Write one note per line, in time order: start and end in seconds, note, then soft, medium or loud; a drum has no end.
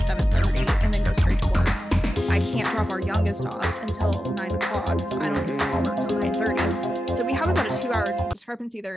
0.00 0.14 F1 medium
0.00 2.12 G#3 medium
0.00 2.12 D#4 medium
0.00 2.14 D#5 medium
0.06 closed hi-hat medium
0.06 shaker soft
0.19 0.23 F2 medium
0.19 kick loud
0.19 closed hi-hat medium
0.19 shaker soft
0.31 0.45 F2 loud
0.31 closed hi-hat soft
0.31 shaker soft
0.44 0.63 F1 loud
0.44 0.48 G#2 medium
0.44 open hi-hat loud
0.44 shaker medium
0.56 0.63 C3 medium
0.56 closed hi-hat medium
0.56 shaker soft
0.68 kick loud
0.68 clap loud
0.68 closed hi-hat medium
0.68 shaker medium
0.81 0.87 F2 medium
0.81 closed hi-hat soft
0.81 shaker soft
0.93 1.12 F1 loud
0.93 open hi-hat medium
0.93 shaker loud
1.05 1.09 F2 medium
1.05 closed hi-hat medium
1.05 shaker soft
1.17 1.31 F2 loud
1.17 kick loud
1.17 snare medium
1.17 closed hi-hat medium
1.17 shaker soft
1.30 1.34 G#2 medium
1.30 snare medium
1.30 closed hi-hat soft
1.30 shaker soft
1.42 1.52 F1 medium
1.42 1.49 F#2 medium
1.42 kick medium
1.42 open hi-hat loud
1.42 shaker medium
1.54 1.73 F1 loud
1.54 1.65 F2 loud
1.54 snare medium
1.54 closed hi-hat medium
1.54 shaker soft
1.66 1.71 F2 medium
1.66 snare medium
1.66 clap loud
1.66 closed hi-hat medium
1.66 shaker medium
1.79 shaker soft
1.91 2.10 F1 loud
1.91 1.98 F2 loud
1.91 snare loud
1.91 open hi-hat medium
1.91 shaker medium
2.03 snare medium
2.03 closed hi-hat medium
2.03 shaker soft
2.16 2.20 F2 medium
2.16 8.34 G#3 medium
2.16 6.06 C4 medium
2.16 8.34 F4 medium
2.16 6.06 F4 medium
2.16 8.34 F4 medium
2.16 6.06 G#4 medium
2.16 8.34 C5 medium
2.16 closed hi-hat medium
2.16 crash medium
2.28 2.42 F2 loud
2.28 closed hi-hat soft
2.41 2.45 G#2 medium
2.41 closed hi-hat medium
2.53 2.60 C3 medium
2.53 closed hi-hat soft
2.65 8.34 C5 medium
2.65 clap loud
2.65 closed hi-hat medium
2.77 2.84 F2 medium
2.77 8.34 F5 medium
2.77 closed hi-hat soft
2.90 closed hi-hat medium
3.02 3.06 F2 medium
3.02 closed hi-hat soft
3.14 3.28 F2 loud
3.14 closed hi-hat medium
3.27 3.31 G#2 medium
3.27 closed hi-hat soft
3.39 3.46 C3 medium
3.51 8.34 G#5 medium
3.51 closed hi-hat soft
3.63 3.70 F2 medium
3.63 clap loud
3.63 closed hi-hat medium
3.76 closed hi-hat soft
3.88 3.92 F2 medium
3.88 closed hi-hat medium
4.00 4.14 F2 loud
4.00 closed hi-hat soft
4.13 4.17 G#2 medium
4.13 closed hi-hat medium
4.25 4.32 C3 medium
4.25 closed hi-hat soft
4.37 closed hi-hat medium
4.49 4.56 F2 medium
4.49 closed hi-hat soft
4.62 clap loud
4.62 closed hi-hat medium
4.74 4.78 F2 medium
4.74 closed hi-hat soft
4.86 5.00 F2 loud
4.86 closed hi-hat medium
4.99 5.03 G#2 medium
4.99 closed hi-hat soft
5.11 5.18 C3 medium
5.11 closed hi-hat medium
5.23 closed hi-hat soft
5.35 5.42 F2 medium
5.35 clap soft
5.48 closed hi-hat soft
5.60 5.64 F2 medium
5.60 clap loud
5.60 closed hi-hat medium
5.72 5.86 F2 loud
5.72 closed hi-hat soft
5.85 5.89 G#2 medium
5.85 closed hi-hat medium
5.97 6.04 C3 medium
5.97 closed hi-hat soft
6.09 8.34 C4 medium
6.09 8.34 F4 medium
6.09 8.34 G#4 medium
6.09 closed hi-hat medium
6.22 6.28 F2 medium
6.22 closed hi-hat soft
6.34 closed hi-hat medium
6.46 6.50 F2 medium
6.46 closed hi-hat soft
6.58 6.72 F2 loud
6.58 clap loud
6.58 closed hi-hat medium
6.71 6.75 G#2 medium
6.71 closed hi-hat soft
6.83 6.90 C3 medium
6.83 closed hi-hat medium
6.95 closed hi-hat soft
7.08 7.15 F2 medium
7.08 closed hi-hat medium
7.20 closed hi-hat soft
7.32 7.36 F2 medium
7.45 7.58 F2 loud
7.45 closed hi-hat soft
7.57 7.61 G#2 medium
7.57 clap loud
7.57 closed hi-hat medium
7.69 7.76 C3 medium
7.69 closed hi-hat soft
7.81 closed hi-hat medium
7.94 8.01 F2 medium
7.94 closed hi-hat soft
8.06 closed hi-hat medium
8.18 8.22 F2 medium
8.18 closed hi-hat soft